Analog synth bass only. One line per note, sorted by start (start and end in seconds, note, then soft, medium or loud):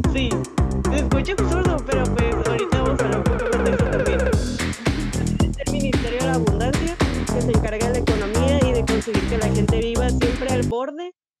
0.04 0.27 C2 loud
0.31 0.42 C2 medium
0.58 0.81 C2 loud
0.84 1.07 C2 loud
1.11 1.23 C2 medium
1.38 1.61 C2 medium
1.65 1.76 C2 medium
1.92 2.15 G1 medium
2.19 2.41 C2 medium
2.45 2.57 C2 medium
2.72 2.95 C2 loud
2.99 3.22 C2 loud
3.26 3.37 C2 medium
3.52 3.75 C2 medium
3.79 4.02 G1 loud
4.06 4.29 C2 loud
4.33 4.56 E1 medium
4.60 4.71 E1 medium
4.86 5.09 E1 loud
5.13 5.36 E1 loud
5.40 5.51 E1 medium
5.67 5.90 E1 medium
5.94 6.05 E1 medium
6.20 6.43 E2 medium
6.47 6.70 E1 loud
6.74 6.85 E1 medium
7.01 7.23 E1 loud
7.27 7.50 E1 loud
7.54 7.66 E1 medium
7.81 8.04 E1 medium
8.08 8.19 E1 medium
8.35 8.57 E2 medium
8.61 8.84 C2 loud
8.88 9.00 C2 medium
9.15 9.38 C2 loud
9.42 9.65 C2 loud
9.69 9.80 C2 medium
9.95 10.18 C2 loud
10.22 10.33 C2 medium
10.49 10.71 G1 medium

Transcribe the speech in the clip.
Sí, me escucha absurdo, pero pues ahorita vamos a hablar un poco más de eso también. También el Ministerio de la Abundancia, que se encarga de la economía y de conseguir que la gente viva siempre al borde